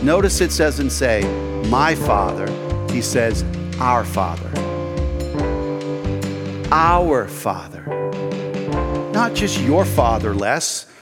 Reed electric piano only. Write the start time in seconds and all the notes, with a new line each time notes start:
Already playing: D3 D4 G4 B4
1.20 D3 D4 G4
1.24 B4
2.01 D3 D4
2.07 F4 C5
4.53 D3 D4 F4
4.57 C5
5.34 D3 D4
5.40 G4 B4
7.87 D3 D4 G4
7.91 B4
8.68 D3 D4
8.74 F4 C5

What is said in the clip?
Notice it doesn't say, my father, he says, our father. Our father. Not just your father less,